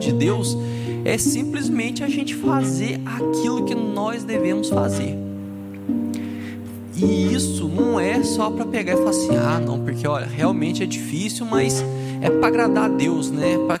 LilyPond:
<<
  \new Staff \with { instrumentName = "Felt piano" } { \time 6/8 \key c \dorian \tempo 4. = 53 bes'4. r4. | <c' g'>4 <ees' bes'>4. <ees' c''>8 | <g' d''>2~ <g' d''>8 r8 | <d' a'>4 <d' bes'>4. <ees' c''>8 |
<f' d''>2~ <f' d''>8 r8 | <c' g'>4 <ees' bes'>4. <ees' c''>8 | }
  \new Staff \with { instrumentName = "Felt piano" } { \time 6/8 \key c \dorian bes,8 bes8 f'8 d'8 bes8 d'8 | c4. <g c'>4. | g,4. <bes d'>4. | fis,4. <a d'>4. |
bes,4. <bes d'>4. | c4. <g c'>4. | }
>>